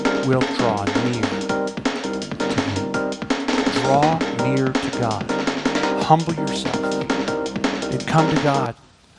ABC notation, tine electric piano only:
X:1
M:4/4
L:1/16
Q:"Swing 16ths" 1/4=166
K:Cm
V:1 name="Tine electric piano"
[G,CEB]2 z4 [G,CEB]2 z2 [G,CEB] z3 [G,CEB]2 | [G,CEB]2 z4 [G,CEB]2 z2 [G,CEB] z3 [G,CEB]2 | [G,CEB]2 z4 [G,CEB]2 z2 [G,CEB] z3 [G,CEB]2 | [G,CEB]2 z4 [G,CEB]2 z2 [G,CEB] z3 [G,CEB]2 |
[G,CEB]2 z4 [G,CEB]2 z2 [G,CEB] [G,CEB]2 z [G,CEB] z | [G,CEB]2 z4 [G,CEB]2 z2 [G,CEB] z3 [G,CEB]2 |]